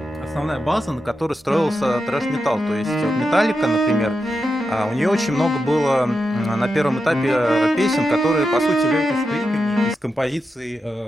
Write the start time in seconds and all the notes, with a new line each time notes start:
Already playing: D#2
1.49 G3
1.67 G#3
1.84 A#3
2.21 C4
2.37 A#3
2.53 G#3
2.86 D#3
3.03 C4
3.19 D4
3.55 D#4
3.90 G#3
4.23 A#3
4.43 C4
4.61 A#3
4.96 G#3
5.15 A#3
5.32 C4
5.66 A#3
6.04 G#3
6.39 G3
6.92 A#3
7.09 C3
7.26 D4
7.43 D#4
7.76 C4
7.93 D4
8.10 D#4
8.43 F4
8.59 D#4
8.90 D4
9.10 C4
9.26 A#3
9.42 G#3
9.76 A#3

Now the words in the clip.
основная база, на которой строился трэш-металл. То есть вот Металлика, например, у нее очень много было на первом этапе э, песен, которые, по сути, являются склейками из композиций,